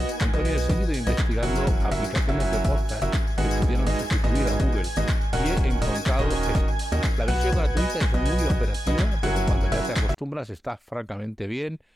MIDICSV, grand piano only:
0, 0, Header, 1, 2, 480
1, 0, Start_track
1, 0, Tempo, 487805
1, 1644, Time_signature, 4, 2, 24, 8
1, 9984, End_track
2, 0, Start_track
2, 0, Title_t, "Grand piano"
2, 0, Program_c, 0, 0
2, 330, Note_on_c, 0, 59, 89
2, 330, Note_on_c, 0, 66, 80
2, 330, Note_on_c, 0, 71, 86
2, 330, Note_on_c, 0, 75, 98
2, 657, Note_off_c, 0, 59, 0
2, 657, Note_off_c, 0, 66, 0
2, 657, Note_off_c, 0, 71, 0
2, 657, Note_off_c, 0, 75, 0
2, 684, Note_on_c, 0, 66, 72
2, 684, Note_on_c, 0, 71, 72
2, 684, Note_on_c, 0, 75, 87
2, 685, Note_on_c, 0, 59, 77
2, 793, Note_off_c, 0, 59, 0
2, 793, Note_off_c, 0, 66, 0
2, 793, Note_off_c, 0, 71, 0
2, 793, Note_off_c, 0, 75, 0
2, 1050, Note_on_c, 0, 59, 82
2, 1050, Note_on_c, 0, 66, 75
2, 1050, Note_on_c, 0, 71, 80
2, 1051, Note_on_c, 0, 75, 98
2, 1148, Note_off_c, 0, 59, 0
2, 1148, Note_off_c, 0, 66, 0
2, 1148, Note_off_c, 0, 71, 0
2, 1148, Note_off_c, 0, 75, 0
2, 1404, Note_on_c, 0, 54, 91
2, 1404, Note_on_c, 0, 61, 89
2, 1404, Note_on_c, 0, 66, 87
2, 1405, Note_on_c, 0, 64, 92
2, 1405, Note_on_c, 0, 70, 88
2, 1405, Note_on_c, 0, 78, 99
2, 1857, Note_off_c, 0, 54, 0
2, 1857, Note_off_c, 0, 61, 0
2, 1857, Note_off_c, 0, 64, 0
2, 1857, Note_off_c, 0, 66, 0
2, 1857, Note_off_c, 0, 70, 0
2, 1857, Note_off_c, 0, 78, 0
2, 1884, Note_on_c, 0, 54, 88
2, 1884, Note_on_c, 0, 61, 83
2, 1884, Note_on_c, 0, 64, 83
2, 1884, Note_on_c, 0, 66, 86
2, 1884, Note_on_c, 0, 70, 81
2, 1884, Note_on_c, 0, 76, 99
2, 1993, Note_off_c, 0, 54, 0
2, 1993, Note_off_c, 0, 61, 0
2, 1993, Note_off_c, 0, 64, 0
2, 1993, Note_off_c, 0, 66, 0
2, 1993, Note_off_c, 0, 70, 0
2, 1993, Note_off_c, 0, 76, 0
2, 2250, Note_on_c, 0, 54, 92
2, 2250, Note_on_c, 0, 61, 83
2, 2250, Note_on_c, 0, 64, 86
2, 2250, Note_on_c, 0, 66, 87
2, 2250, Note_on_c, 0, 70, 86
2, 2250, Note_on_c, 0, 76, 101
2, 2576, Note_off_c, 0, 66, 0
2, 2576, Note_off_c, 0, 70, 0
2, 2577, Note_off_c, 0, 54, 0
2, 2577, Note_off_c, 0, 61, 0
2, 2577, Note_off_c, 0, 64, 0
2, 2577, Note_off_c, 0, 76, 0
2, 2604, Note_on_c, 0, 54, 83
2, 2604, Note_on_c, 0, 61, 74
2, 2604, Note_on_c, 0, 64, 74
2, 2604, Note_on_c, 0, 66, 71
2, 2604, Note_on_c, 0, 70, 73
2, 2604, Note_on_c, 0, 76, 95
2, 2712, Note_off_c, 0, 61, 0
2, 2712, Note_off_c, 0, 64, 0
2, 2712, Note_off_c, 0, 76, 0
2, 2713, Note_off_c, 0, 54, 0
2, 2713, Note_off_c, 0, 66, 0
2, 2713, Note_off_c, 0, 70, 0
2, 2970, Note_on_c, 0, 54, 80
2, 2970, Note_on_c, 0, 61, 75
2, 2970, Note_on_c, 0, 64, 76
2, 2970, Note_on_c, 0, 66, 76
2, 2970, Note_on_c, 0, 70, 78
2, 2970, Note_on_c, 0, 76, 94
2, 3068, Note_off_c, 0, 54, 0
2, 3068, Note_off_c, 0, 61, 0
2, 3068, Note_off_c, 0, 64, 0
2, 3068, Note_off_c, 0, 66, 0
2, 3068, Note_off_c, 0, 70, 0
2, 3068, Note_off_c, 0, 76, 0
2, 3323, Note_on_c, 0, 59, 88
2, 3323, Note_on_c, 0, 63, 89
2, 3323, Note_on_c, 0, 66, 88
2, 3323, Note_on_c, 0, 68, 89
2, 3323, Note_on_c, 0, 78, 102
2, 3324, Note_on_c, 0, 44, 95
2, 3776, Note_off_c, 0, 59, 0
2, 3776, Note_off_c, 0, 63, 0
2, 3776, Note_off_c, 0, 66, 0
2, 3776, Note_off_c, 0, 68, 0
2, 3776, Note_off_c, 0, 78, 0
2, 3777, Note_off_c, 0, 44, 0
2, 3804, Note_on_c, 0, 44, 95
2, 3804, Note_on_c, 0, 59, 82
2, 3804, Note_on_c, 0, 63, 85
2, 3804, Note_on_c, 0, 66, 80
2, 3804, Note_on_c, 0, 68, 88
2, 3804, Note_on_c, 0, 75, 99
2, 3913, Note_off_c, 0, 44, 0
2, 3913, Note_off_c, 0, 59, 0
2, 3913, Note_off_c, 0, 63, 0
2, 3913, Note_off_c, 0, 66, 0
2, 3913, Note_off_c, 0, 68, 0
2, 3913, Note_off_c, 0, 75, 0
2, 4170, Note_on_c, 0, 44, 97
2, 4170, Note_on_c, 0, 59, 89
2, 4170, Note_on_c, 0, 63, 86
2, 4170, Note_on_c, 0, 66, 85
2, 4170, Note_on_c, 0, 68, 83
2, 4170, Note_on_c, 0, 75, 102
2, 4496, Note_off_c, 0, 63, 0
2, 4496, Note_off_c, 0, 66, 0
2, 4496, Note_off_c, 0, 75, 0
2, 4497, Note_off_c, 0, 44, 0
2, 4497, Note_off_c, 0, 59, 0
2, 4497, Note_off_c, 0, 68, 0
2, 4523, Note_on_c, 0, 59, 76
2, 4523, Note_on_c, 0, 63, 74
2, 4523, Note_on_c, 0, 66, 76
2, 4523, Note_on_c, 0, 68, 74
2, 4524, Note_on_c, 0, 44, 84
2, 4524, Note_on_c, 0, 75, 90
2, 4632, Note_off_c, 0, 44, 0
2, 4632, Note_off_c, 0, 59, 0
2, 4632, Note_off_c, 0, 63, 0
2, 4632, Note_off_c, 0, 66, 0
2, 4632, Note_off_c, 0, 68, 0
2, 4632, Note_off_c, 0, 75, 0
2, 4891, Note_on_c, 0, 44, 84
2, 4891, Note_on_c, 0, 59, 78
2, 4891, Note_on_c, 0, 63, 76
2, 4891, Note_on_c, 0, 66, 77
2, 4891, Note_on_c, 0, 68, 74
2, 4891, Note_on_c, 0, 75, 96
2, 4988, Note_off_c, 0, 44, 0
2, 4988, Note_off_c, 0, 59, 0
2, 4988, Note_off_c, 0, 63, 0
2, 4988, Note_off_c, 0, 66, 0
2, 4988, Note_off_c, 0, 68, 0
2, 4988, Note_off_c, 0, 75, 0
2, 5244, Note_on_c, 0, 51, 97
2, 5244, Note_on_c, 0, 61, 89
2, 5244, Note_on_c, 0, 63, 91
2, 5244, Note_on_c, 0, 66, 83
2, 5244, Note_on_c, 0, 70, 89
2, 5244, Note_on_c, 0, 78, 104
2, 5697, Note_off_c, 0, 51, 0
2, 5697, Note_off_c, 0, 61, 0
2, 5697, Note_off_c, 0, 63, 0
2, 5697, Note_off_c, 0, 66, 0
2, 5697, Note_off_c, 0, 70, 0
2, 5697, Note_off_c, 0, 78, 0
2, 5724, Note_on_c, 0, 51, 90
2, 5724, Note_on_c, 0, 63, 79
2, 5724, Note_on_c, 0, 70, 82
2, 5724, Note_on_c, 0, 75, 99
2, 5725, Note_on_c, 0, 61, 79
2, 5725, Note_on_c, 0, 66, 87
2, 5833, Note_off_c, 0, 51, 0
2, 5833, Note_off_c, 0, 61, 0
2, 5833, Note_off_c, 0, 63, 0
2, 5833, Note_off_c, 0, 66, 0
2, 5833, Note_off_c, 0, 70, 0
2, 5833, Note_off_c, 0, 75, 0
2, 6090, Note_on_c, 0, 51, 92
2, 6090, Note_on_c, 0, 61, 87
2, 6090, Note_on_c, 0, 63, 85
2, 6090, Note_on_c, 0, 66, 83
2, 6090, Note_on_c, 0, 70, 83
2, 6090, Note_on_c, 0, 75, 107
2, 6417, Note_off_c, 0, 51, 0
2, 6417, Note_off_c, 0, 61, 0
2, 6417, Note_off_c, 0, 63, 0
2, 6417, Note_off_c, 0, 66, 0
2, 6417, Note_off_c, 0, 70, 0
2, 6417, Note_off_c, 0, 75, 0
2, 6444, Note_on_c, 0, 51, 83
2, 6444, Note_on_c, 0, 61, 75
2, 6444, Note_on_c, 0, 63, 72
2, 6444, Note_on_c, 0, 66, 71
2, 6444, Note_on_c, 0, 70, 76
2, 6444, Note_on_c, 0, 75, 94
2, 6553, Note_off_c, 0, 51, 0
2, 6553, Note_off_c, 0, 61, 0
2, 6553, Note_off_c, 0, 63, 0
2, 6553, Note_off_c, 0, 66, 0
2, 6553, Note_off_c, 0, 70, 0
2, 6553, Note_off_c, 0, 75, 0
2, 6810, Note_on_c, 0, 51, 83
2, 6810, Note_on_c, 0, 61, 77
2, 6810, Note_on_c, 0, 63, 73
2, 6810, Note_on_c, 0, 66, 76
2, 6810, Note_on_c, 0, 70, 75
2, 6810, Note_on_c, 0, 75, 91
2, 6908, Note_off_c, 0, 51, 0
2, 6908, Note_off_c, 0, 61, 0
2, 6908, Note_off_c, 0, 63, 0
2, 6908, Note_off_c, 0, 66, 0
2, 6908, Note_off_c, 0, 70, 0
2, 6908, Note_off_c, 0, 75, 0
2, 7164, Note_on_c, 0, 59, 97
2, 7164, Note_on_c, 0, 66, 92
2, 7164, Note_on_c, 0, 71, 86
2, 7164, Note_on_c, 0, 78, 106
2, 7617, Note_off_c, 0, 59, 0
2, 7617, Note_off_c, 0, 66, 0
2, 7617, Note_off_c, 0, 71, 0
2, 7617, Note_off_c, 0, 78, 0
2, 7644, Note_on_c, 0, 59, 89
2, 7644, Note_on_c, 0, 66, 85
2, 7644, Note_on_c, 0, 71, 83
2, 7644, Note_on_c, 0, 75, 102
2, 7753, Note_off_c, 0, 59, 0
2, 7753, Note_off_c, 0, 66, 0
2, 7753, Note_off_c, 0, 71, 0
2, 7753, Note_off_c, 0, 75, 0
2, 8010, Note_on_c, 0, 59, 90
2, 8010, Note_on_c, 0, 66, 80
2, 8010, Note_on_c, 0, 71, 83
2, 8010, Note_on_c, 0, 75, 103
2, 8337, Note_off_c, 0, 59, 0
2, 8337, Note_off_c, 0, 66, 0
2, 8337, Note_off_c, 0, 71, 0
2, 8337, Note_off_c, 0, 75, 0
2, 8364, Note_on_c, 0, 59, 85
2, 8364, Note_on_c, 0, 66, 75
2, 8364, Note_on_c, 0, 71, 73
2, 8364, Note_on_c, 0, 75, 89
2, 8473, Note_off_c, 0, 59, 0
2, 8473, Note_off_c, 0, 66, 0
2, 8473, Note_off_c, 0, 71, 0
2, 8473, Note_off_c, 0, 75, 0
2, 8730, Note_on_c, 0, 59, 90
2, 8730, Note_on_c, 0, 66, 77
2, 8730, Note_on_c, 0, 71, 75
2, 8730, Note_on_c, 0, 75, 93
2, 8828, Note_off_c, 0, 59, 0
2, 8828, Note_off_c, 0, 66, 0
2, 8828, Note_off_c, 0, 71, 0
2, 8828, Note_off_c, 0, 75, 0
2, 9084, Note_on_c, 0, 54, 93
2, 9084, Note_on_c, 0, 61, 86
2, 9084, Note_on_c, 0, 64, 89
2, 9084, Note_on_c, 0, 66, 88
2, 9084, Note_on_c, 0, 70, 92
2, 9084, Note_on_c, 0, 78, 110
2, 9537, Note_off_c, 0, 54, 0
2, 9537, Note_off_c, 0, 61, 0
2, 9537, Note_off_c, 0, 64, 0
2, 9537, Note_off_c, 0, 66, 0
2, 9537, Note_off_c, 0, 70, 0
2, 9537, Note_off_c, 0, 78, 0
2, 9563, Note_on_c, 0, 61, 83
2, 9563, Note_on_c, 0, 64, 87
2, 9563, Note_on_c, 0, 76, 104
2, 9564, Note_on_c, 0, 54, 91
2, 9564, Note_on_c, 0, 66, 88
2, 9564, Note_on_c, 0, 70, 83
2, 9672, Note_off_c, 0, 61, 0
2, 9672, Note_off_c, 0, 64, 0
2, 9672, Note_off_c, 0, 66, 0
2, 9672, Note_off_c, 0, 70, 0
2, 9672, Note_off_c, 0, 76, 0
2, 9673, Note_off_c, 0, 54, 0
2, 9930, Note_on_c, 0, 54, 95
2, 9930, Note_on_c, 0, 61, 85
2, 9930, Note_on_c, 0, 64, 87
2, 9930, Note_on_c, 0, 66, 88
2, 9930, Note_on_c, 0, 70, 82
2, 9930, Note_on_c, 0, 76, 106
2, 9984, Note_off_c, 0, 54, 0
2, 9984, Note_off_c, 0, 61, 0
2, 9984, Note_off_c, 0, 64, 0
2, 9984, Note_off_c, 0, 66, 0
2, 9984, Note_off_c, 0, 70, 0
2, 9984, Note_off_c, 0, 76, 0
2, 9984, End_track
0, 0, End_of_file